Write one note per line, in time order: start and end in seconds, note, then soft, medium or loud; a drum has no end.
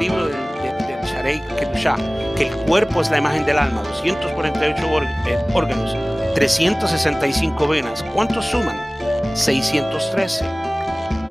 0.08 0.26 A1 medium
0.08 0.24 A3 medium
0.08 0.24 C#4 medium
0.08 0.24 E4 medium
0.08 0.25 E4 loud
0.08 0.24 G4 medium
0.08 0.24 A4 loud
0.08 0.23 C#5 medium
0.08 high conga loud
0.08 long guiro loud
0.08 claves loud
0.31 0.77 D3 medium
0.31 0.78 A3 medium
0.31 0.79 C4 medium
0.31 0.78 D4 medium
0.31 0.79 F4 medium
0.31 0.54 D5 medium
0.31 0.55 F5 medium
0.31 high conga soft
0.31 long guiro medium
0.56 1.05 D5 medium
0.56 1.05 G5 loud
0.56 high conga soft
0.56 claves medium
0.78 1.01 D3 medium
0.78 1.02 A3 medium
0.78 1.02 C4 medium
0.78 1.02 F4 medium
0.78 1.01 F4 medium
0.78 high conga loud
0.78 short guiro medium
1.02 1.69 A1 medium
1.02 1.26 A3 medium
1.02 1.25 C4 medium
1.02 1.25 F4 medium
1.02 1.48 A4 medium
1.02 1.50 F5 medium
1.02 1.50 A5 loud
1.02 high conga soft
1.02 short guiro medium
1.26 muted steel-string acoustic guitar stroke medium
1.26 high conga soft
1.26 long guiro medium
1.49 1.73 A3 medium
1.49 1.73 C4 medium
1.49 1.72 F4 medium
1.49 1.95 D5 medium
1.49 high conga soft
1.49 claves medium
1.73 2.84 A1 loud
1.73 2.19 D3 medium
1.73 2.20 A3 medium
1.73 2.20 C4 medium
1.73 2.20 F4 medium
1.73 1.79 D5 medium
1.73 1.84 F5 medium
1.73 high conga medium
1.73 short guiro medium
1.96 2.42 G4 medium
1.96 2.63 C#5 medium
1.96 2.63 E5 loud
1.96 high conga medium
1.96 short guiro medium
2.20 2.65 E3 medium
2.20 2.66 G3 medium
2.20 2.67 C#4 medium
2.20 2.67 E4 medium
2.20 high conga soft
2.20 long guiro medium
2.20 claves medium
2.44 2.89 C#5 medium
2.44 high conga soft
2.66 2.89 E3 medium
2.66 2.90 G3 medium
2.66 2.90 C#4 medium
2.66 2.89 E4 medium
2.66 2.89 C#5 medium
2.66 2.89 E5 loud
2.66 high conga loud
2.66 short guiro medium
2.66 claves medium
2.90 3.34 A2 loud
2.90 3.13 G3 medium
2.90 3.13 C#4 medium
2.90 3.13 E4 medium
2.90 3.81 E5 medium
2.90 3.81 G5 loud
2.90 high conga soft
2.90 short guiro medium
3.14 3.37 G4 medium
3.14 muted steel-string acoustic guitar stroke medium
3.14 high conga soft
3.14 long guiro medium
3.37 3.59 E2 medium
3.37 3.61 G3 medium
3.37 3.60 C#4 medium
3.37 3.60 E4 medium
3.37 3.83 E4 medium
3.37 high conga soft
3.60 4.71 D2 loud
3.60 4.07 E3 medium
3.60 4.07 G3 medium
3.60 4.08 C#4 medium
3.60 4.08 E4 medium
3.60 high conga medium
3.60 short guiro medium
3.60 claves medium
3.84 4.07 D4 loud
3.84 high conga soft
3.84 short guiro medium
4.08 4.54 D3 medium
4.08 4.54 A3 medium
4.08 4.54 C4 medium
4.08 4.53 D4 medium
4.08 4.55 F4 medium
4.08 4.33 D5 medium
4.08 4.34 F5 medium
4.08 high conga soft
4.08 long guiro medium
4.32 4.80 D5 medium
4.32 4.80 G5 loud
4.32 high conga soft
4.32 claves medium
4.55 4.77 D3 medium
4.55 4.78 A3 medium
4.55 4.78 C4 medium
4.55 4.77 F4 medium
4.55 high conga loud
4.55 short guiro medium
4.78 5.44 D2 loud
4.78 5.01 A3 medium
4.78 5.01 C4 medium
4.78 5.00 F4 medium
4.78 5.23 A4 medium
4.78 5.25 F5 medium
4.78 5.25 A5 loud
4.78 high conga soft
4.78 short guiro medium
5.02 muted steel-string acoustic guitar stroke medium
5.02 high conga soft
5.02 long guiro medium
5.25 5.47 A3 medium
5.25 5.48 C4 medium
5.25 5.47 F4 medium
5.25 5.70 D5 medium
5.25 high conga soft
5.25 claves medium
5.48 6.59 A1 loud
5.48 5.94 D3 medium
5.48 5.94 A3 medium
5.48 5.95 C4 medium
5.48 5.95 F4 medium
5.48 5.74 D5 medium
5.48 5.75 F5 medium
5.48 high conga medium
5.48 short guiro medium
5.72 6.17 G4 medium
5.72 6.19 C#5 medium
5.72 6.19 E5 loud
5.72 high conga medium
5.72 short guiro medium
5.95 6.41 E3 medium
5.95 6.42 G3 medium
5.95 6.42 C#4 medium
5.95 6.42 E4 medium
5.95 high conga soft
5.95 long guiro medium
5.95 claves medium
6.18 6.64 C#5 medium
6.18 6.41 C#5 medium
6.18 6.41 E5 medium
6.18 high conga soft
6.42 6.65 E3 medium
6.42 6.65 G3 medium
6.42 6.66 C#4 medium
6.42 6.65 E4 medium
6.42 6.68 C#5 medium
6.42 6.68 E5 loud
6.42 high conga loud
6.42 short guiro medium
6.42 claves medium
6.65 7.09 E2 medium
6.65 6.88 G3 medium
6.65 6.89 C#4 medium
6.65 6.88 E4 medium
6.65 7.60 E5 medium
6.65 7.60 G5 loud
6.65 high conga soft
6.65 short guiro medium
6.89 7.12 G4 medium
6.89 muted steel-string acoustic guitar stroke medium
6.89 high conga soft
6.89 long guiro medium
7.12 7.34 E2 medium
7.12 7.36 G3 medium
7.12 7.36 C#4 medium
7.12 7.58 E4 medium
7.12 7.35 E4 medium
7.12 high conga soft
7.35 8.46 D2 medium
7.35 7.82 E3 medium
7.35 7.83 G3 medium
7.35 7.83 C#4 medium
7.35 7.83 E4 medium
7.35 high conga medium
7.35 short guiro medium
7.35 claves medium
7.59 7.82 D4 medium
7.59 high conga soft
7.59 short guiro medium
7.82 8.28 D3 medium
7.82 8.29 A3 medium
7.82 8.29 C4 medium
7.82 8.28 D4 medium
7.82 8.30 F4 medium
7.82 8.07 D5 medium
7.82 8.09 F5 medium
7.82 high conga soft
7.82 long guiro medium
8.06 8.55 D5 medium
8.06 8.54 G5 loud
8.06 high conga soft
8.06 claves medium
8.29 8.52 D3 medium
8.29 8.52 A3 medium
8.29 8.53 C4 medium
8.29 8.52 F4 medium
8.29 8.51 F4 medium
8.29 high conga loud
8.29 short guiro medium
8.52 9.19 D2 loud
8.52 8.76 A3 medium
8.52 8.76 C4 medium
8.52 8.75 F4 medium
8.52 8.99 A4 medium
8.52 9.00 F5 medium
8.52 9.00 A5 loud
8.52 high conga soft
8.52 short guiro medium
8.76 muted steel-string acoustic guitar stroke medium
8.76 high conga soft
8.76 long guiro medium
9.00 9.23 A3 medium
9.00 9.23 C4 medium
9.00 9.22 F4 medium
9.00 9.45 D5 medium
9.00 high conga soft
9.00 claves medium
9.23 10.34 A1 loud
9.23 9.69 D3 medium
9.23 9.70 A3 medium
9.23 9.70 C4 medium
9.23 9.70 F4 medium
9.23 9.49 D5 medium
9.23 9.50 F5 medium
9.23 high conga medium
9.23 short guiro medium
9.47 9.92 G4 medium
9.47 10.17 C#5 medium
9.47 10.17 E5 loud
9.47 high conga medium
9.47 short guiro medium
9.70 10.16 E3 medium
9.70 10.17 G3 medium
9.70 10.17 C#4 medium
9.70 10.17 E4 medium
9.70 high conga soft
9.70 long guiro medium
9.70 claves medium
9.94 10.39 C#5 medium
9.94 high conga soft
10.17 10.40 E3 medium
10.17 10.40 G3 medium
10.17 10.40 C#4 medium
10.17 10.39 E4 medium
10.17 10.43 C#5 medium
10.17 10.43 E5 medium
10.17 high conga loud
10.17 short guiro medium
10.17 claves medium
10.40 10.84 E2 medium
10.40 10.64 G3 medium
10.40 10.64 C#4 medium
10.40 10.63 E4 medium
10.40 11.30 E5 medium
10.40 11.30 G5 loud
10.40 high conga soft
10.40 short guiro medium
10.64 10.87 G4 medium
10.64 muted steel-string acoustic guitar stroke medium
10.64 high conga soft
10.64 long guiro medium
10.87 11.09 E2 medium
10.87 11.10 G3 medium
10.87 11.11 C#4 medium
10.87 11.10 E4 medium
10.87 11.30 E4 medium
10.87 high conga soft
11.10 11.30 D2 loud
11.10 11.30 E3 medium
11.10 11.30 G3 medium
11.10 11.30 C#4 medium
11.10 11.30 E4 medium
11.10 high conga medium
11.10 short guiro medium
11.10 claves medium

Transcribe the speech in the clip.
libro del, del Sharei Kedusha, que el cuerpo es la imagen del alma, 248 eh, órganos, 365 venas, ¿cuántos suman? 613.